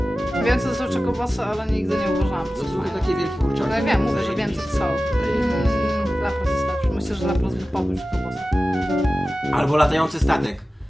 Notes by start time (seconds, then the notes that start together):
Already playing: G#1 B4
0.16 C#5, snare
0.26 snare
0.32 F3 C#4 F5, snare
0.42 D5, snare
0.46 B1 C#5, kick
0.72 snare
0.88 F#2 B4, snare
1.13 snare
1.29 B1, kick, snare
1.52 snare
1.68 F#2, kick
1.90 C#5, snare
1.97 snare
2.04 F#3 D4, snare
2.14 snare
2.21 F#1 B4, kick
2.44 snare
2.60 C#2 A4, snare
2.85 snare
3.00 F#1 F#4, kick, snare
3.24 snare
3.38 C#2 A4, kick
3.42 G#4
3.61 A4, snare
3.70 snare
3.76 A3 C#4 B4, snare
3.86 snare
3.93 C#2 C#5, kick
4.06 snare
4.18 snare
4.33 G#1, snare
4.46 snare
4.56 D5, snare
4.66 D5, snare
4.72 C#2 C#5, kick, snare
4.97 snare
5.05 snare
5.12 G#1 B4, kick
5.23 snare
5.41 snare
5.49 F3 C#4, snare
5.64 C#2 C#5, kick
5.88 snare
6.04 G#1 B4, snare
6.28 snare
6.44 C#2 C#5, kick, snare
6.67 snare
6.83 G#1, kick
7.04 snare
7.12 snare
7.19 F3 C#4, snare
7.27 snare
7.35 B1, kick
7.58 snare
7.73 F#2, snare
7.96 F5, snare
8.12 B1, kick, snare
8.35 F#5, snare
8.53 F#2 G#5, kick
8.72 F#5, snare
8.80 snare
8.88 F#3 D4 F5, snare
8.97 snare
9.04 F#1 G#5, kick
9.26 F#5, snare
9.43 C#2, snare
9.66 snare
9.82 F#1, kick, snare
10.06 snare
10.21 C#2, kick
10.42 snare